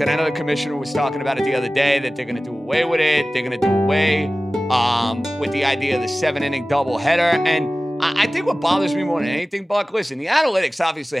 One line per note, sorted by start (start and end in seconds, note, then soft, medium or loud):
0.06 3.60 D3 medium
0.06 0.94 B4 loud
0.51 2.29 B3 soft
0.95 1.39 A4 medium
1.39 2.74 G4 medium
1.86 2.73 D4 soft
2.31 3.60 B3 soft
2.73 3.64 F#4 medium
3.17 3.62 B4 medium
3.62 7.28 G2 medium
3.62 4.07 G4 medium
4.08 4.54 F#4 medium
4.54 5.46 A4 medium
5.02 5.24 B3 soft
5.24 6.86 D4 soft
5.46 5.91 G4 medium
5.91 6.39 F#4 medium
6.40 7.32 E4 medium
6.87 7.28 D4 soft
7.32 9.40 D3 medium
7.32 8.23 F#4 medium
8.24 9.40 E4 medium
8.71 9.40 D4 medium
9.19 9.40 A3 soft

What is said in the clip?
And I know the commissioner was talking about it the other day that they're going to do away with it. They're going to do away um, with the idea of the seven inning double header. And I, I think what bothers me more than anything, Buck, listen, the analytics obviously